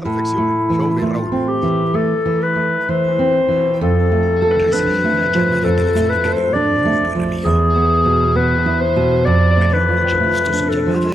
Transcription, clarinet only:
\new Staff \with { instrumentName = "Clarinet" } { \time 4/4 \key a \minor \tempo 4 = 65 e'4 f'8 g'8 a'8 b'8 c''4 | a'4 b'4 a'8 b'16 c''16 d''8. r16 | gis'4 b'8 c''8 d''8 b'4 a'16 f'16 | }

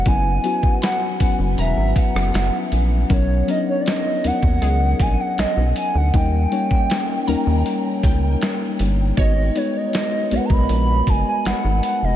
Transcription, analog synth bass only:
\new Staff \with { instrumentName = "Analog synth bass" } { \clef bass \time 4/4 \key b \major \tempo 4 = 79 fis,,8 r4 fis,,16 fis,,16 e,,16 gis,,16 r16 fis,,16 fis,,16 r16 ais,,8 | b,,8 r4 dis,16 dis,16 cis,8 ais,,16 r16 b,,16 b,,16 r16 d,16 | dis,8 r4 dis,16 dis,16 r8 cis,8 r8 g,,8 | gis,,8 r4 b,,16 b,,16 ais,,8 fis,,16 r16 gis,,16 gis,,16 r16 eis,,16 | }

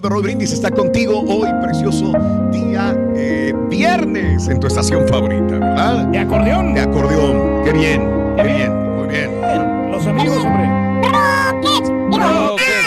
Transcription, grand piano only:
\new Staff \with { instrumentName = "Grand piano" } { \time 3/4 \key aes \major \tempo 4 = 87 << { r4 c''4 f''4 | ees''4 c''4 bes'4 | r4 c''4 f''4 | fes''4 des''4 bes'4 |
ees''4. f''4. | g''4 bes''4. r8 | } \\ { \tuplet 3/2 { aes,8 c'8 bes'8 c'8 bes'8 ees'8 c'8 ees8 ees'8 } | \tuplet 3/2 { g,8 c'8 bes'8 c'8 bes'8 ees'8 c'8 g8 ees'8 } | \tuplet 3/2 { f,8 c'8 aes'8 c'8 aes'8 f'8 c'8 c8 f'8 } | \tuplet 3/2 { des,8 des'8 aes'8 des'8 aes'8 ees'8 des'8 aes,8 ees'8 } |
\tuplet 3/2 { aes,8 c'8 bes'8 c'8 bes'8 ees'8 c'8 ees8 ees'8 } | \tuplet 3/2 { g,8 c'8 c''8 c'8 c''8 ees'8 c'8 g8 ees'8 } | } >> }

